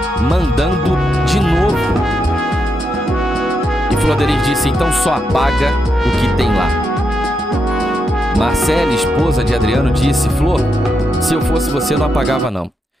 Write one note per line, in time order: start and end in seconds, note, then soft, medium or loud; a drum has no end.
0.00 0.30 A#4 medium
0.00 0.83 A#4 medium
0.00 5.26 F#5 medium
0.00 9.76 G#5 medium
0.00 0.83 C#6 medium
0.00 3.04 D#6 medium
0.00 9.75 G#6 medium
0.00 shaker medium
0.16 0.30 D#2 medium
0.16 shaker soft
0.30 0.50 C#2 medium
0.30 kick loud
0.30 high conga medium
0.30 shaker soft
0.44 shaker soft
0.57 0.67 A#1 medium
0.57 shaker medium
0.71 0.81 D#2 medium
0.71 high conga medium
0.71 shaker soft
0.83 1.62 C#2 medium
0.83 1.64 E3 medium
0.83 1.65 B3 medium
0.83 1.65 C#4 medium
0.83 1.66 D#4 medium
0.83 1.66 F#4 medium
0.83 1.44 F#4 medium
0.83 5.26 B4 medium
0.83 5.25 E6 medium
0.83 kick medium
0.83 shaker soft
1.13 high conga medium
1.13 shaker medium
1.28 high bongo soft
1.28 shaker soft
1.41 1.69 G#4 loud
1.41 kick loud
1.41 shaker soft
1.68 2.18 G#1 medium
1.68 1.93 E3 medium
1.68 1.93 B3 medium
1.68 1.93 C#4 medium
1.68 1.93 D#4 medium
1.68 1.94 F#4 medium
1.68 1.96 A#4 loud
1.68 high bongo soft
1.68 high conga medium
1.68 shaker medium
1.83 shaker soft
1.95 3.04 E3 medium
1.95 3.04 B3 medium
1.95 3.05 C#4 medium
1.95 3.05 D#4 medium
1.95 3.05 F#4 medium
1.95 2.23 G#4 loud
1.95 kick medium
1.95 cross-stick medium
1.95 low conga medium
1.95 shaker soft
2.11 high conga medium
2.11 shaker soft
2.24 2.34 E2 medium
2.24 2.77 G#4 medium
2.24 shaker medium
2.38 shaker soft
2.52 kick loud
2.52 high conga medium
2.52 shaker soft
2.66 shaker soft
2.80 high bongo medium
2.80 shaker medium
2.94 high conga medium
2.94 shaker soft
3.06 3.87 E3 medium
3.06 3.87 B3 medium
3.06 3.88 C#4 medium
3.06 3.88 D#4 medium
3.06 3.66 F#4 medium
3.06 3.89 F#4 medium
3.06 5.28 C#6 medium
3.06 kick medium
3.06 shaker soft
3.35 high conga medium
3.35 shaker medium
3.49 high bongo soft
3.49 shaker soft
3.63 3.95 G#4 medium
3.63 kick medium
3.63 shaker soft
3.90 4.40 G#1 medium
3.90 4.15 E3 medium
3.90 4.15 B3 medium
3.90 4.15 C#4 medium
3.90 4.15 D#4 medium
3.90 4.16 F#4 medium
3.90 4.20 A#4 loud
3.90 high bongo soft
3.90 high conga medium
3.90 shaker medium
4.05 shaker soft
4.17 5.26 E3 medium
4.17 5.26 B3 medium
4.17 5.26 C#4 medium
4.17 5.27 D#4 medium
4.17 5.27 F#4 medium
4.17 4.71 G#4 loud
4.17 kick loud
4.17 cross-stick medium
4.17 low conga medium
4.17 shaker soft
4.32 high conga medium
4.32 shaker soft
4.47 shaker medium
4.60 4.70 C#2 medium
4.60 shaker soft
4.74 5.14 F#4 loud
4.74 kick loud
4.74 high conga medium
4.74 shaker soft
4.89 shaker soft
5.02 shaker medium
5.16 high conga medium
5.16 shaker soft
5.28 6.07 B1 loud
5.28 6.09 F#3 medium
5.28 6.10 G#3 medium
5.28 6.10 B3 medium
5.28 6.10 D#4 medium
5.28 7.22 G#4 medium
5.28 6.11 G#4 medium
5.28 5.82 B4 loud
5.28 12.50 F#5 medium
5.28 7.22 G#5 medium
5.28 12.50 D#6 medium
5.28 kick medium
5.28 shaker soft
5.58 high conga medium
5.58 shaker medium
5.72 high bongo soft
5.72 shaker soft
5.85 6.44 A#4 loud
5.85 kick loud
5.85 shaker soft
6.13 6.62 F#1 medium
6.13 6.38 F#3 medium
6.13 6.38 G#3 medium
6.13 6.38 B3 medium
6.13 6.38 D#4 medium
6.13 6.38 G#4 medium
6.13 high bongo medium
6.13 high conga medium
6.13 shaker medium
6.28 shaker soft
6.39 7.22 F#3 medium
6.39 7.22 G#3 medium
6.39 7.23 B3 medium
6.39 7.23 D#4 medium
6.39 7.23 G#4 medium
6.39 6.86 G#4 loud
6.39 kick medium
6.39 cross-stick medium
6.39 low conga medium
6.39 shaker soft
6.56 high conga medium
6.56 shaker soft
6.68 6.78 D#2 medium
6.68 shaker medium
6.84 7.01 F#4 medium
6.84 shaker soft
6.97 7.40 G#4 medium
6.97 kick loud
6.97 high conga medium
6.97 shaker soft
7.12 shaker soft
7.24 9.72 A#4 medium
7.24 9.72 C#6 medium
7.24 high bongo medium
7.24 shaker medium
7.39 high conga medium
7.39 shaker soft
7.48 8.31 F#3 medium
7.48 8.32 A#3 medium
7.48 7.56 G#4 medium
7.52 8.32 C#4 medium
7.52 8.33 D#4 medium
7.52 8.11 F#4 medium
7.52 8.33 A#4 medium
7.52 kick medium
7.52 shaker soft
7.67 shaker soft
7.80 high conga medium
7.80 shaker medium
7.93 high bongo medium
7.93 shaker soft
8.08 8.40 G#4 medium
8.08 kick loud
8.08 shaker soft
8.22 shaker soft
8.35 8.84 D#2 medium
8.35 8.60 F#3 medium
8.35 8.60 A#3 medium
8.35 8.60 C#4 medium
8.35 8.60 D#4 medium
8.35 8.61 A#4 medium
8.35 9.48 A#4 medium
8.35 high bongo soft
8.35 high conga medium
8.35 shaker medium
8.50 shaker soft
8.62 9.70 F#3 medium
8.62 9.71 A#3 medium
8.62 9.71 C#4 medium
8.62 9.72 D#4 medium
8.62 9.72 A#4 medium
8.62 kick medium
8.62 cross-stick medium
8.62 low conga medium
8.62 shaker soft
8.77 high conga medium
8.77 shaker soft
8.91 shaker medium
9.05 9.19 D#2 medium
9.05 shaker soft
9.19 9.38 C#2 medium
9.19 kick loud
9.19 high conga medium
9.19 shaker soft
9.34 shaker soft
9.46 9.56 A#1 medium
9.46 shaker medium
9.60 9.70 D#2 medium
9.60 high conga medium
9.60 shaker soft
9.73 10.51 C#2 medium
9.73 10.54 E3 medium
9.73 10.54 B3 medium
9.73 10.01 B3 medium
9.73 10.54 C#4 medium
9.73 10.55 D#4 medium
9.73 10.55 F#4 medium
9.73 12.50 B4 medium
9.73 12.50 F#5 medium
9.73 12.50 E6 medium
9.73 12.50 F#6 medium
9.73 kick loud
9.73 shaker soft
10.02 high conga medium
10.02 shaker medium
10.16 high bongo medium
10.16 shaker soft
10.30 10.45 C#4 medium
10.30 kick loud
10.30 shaker soft
10.56 11.07 G#1 medium
10.56 10.82 E3 medium
10.56 10.82 B3 medium
10.56 10.82 C#4 medium
10.56 10.82 D#4 medium
10.56 10.82 F#4 medium
10.56 high bongo medium
10.56 high conga medium
10.56 shaker medium
10.73 shaker soft
10.84 11.92 E3 medium
10.84 11.93 B3 medium
10.84 11.93 C#4 medium
10.84 11.94 D#4 medium
10.84 11.94 F#4 medium
10.84 11.11 B4 medium
10.84 kick loud
10.84 cross-stick medium
10.84 low conga medium
10.84 shaker soft
10.99 high conga medium
10.99 shaker soft
11.13 11.23 E2 medium
11.13 shaker medium
11.28 shaker soft
11.41 11.68 B3 medium
11.41 kick loud
11.41 high conga medium
11.41 shaker soft
11.56 shaker soft
11.68 high bongo medium
11.68 shaker medium
11.82 high conga medium
11.82 shaker soft
11.95 12.50 E3 medium
11.95 12.50 B3 medium
11.95 12.50 C#4 medium
11.95 12.12 C#4 medium
11.95 12.50 D#4 medium
11.95 12.50 F#4 medium
11.95 kick loud
11.95 shaker soft
12.23 high conga medium
12.23 shaker medium
12.37 high bongo soft
12.37 shaker soft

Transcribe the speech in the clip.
mandando de novo. E Flor Delis disse: Então só apaga o que tem lá. Marcela, esposa de Adriano, disse: Flor, se eu fosse você, não apagava, não.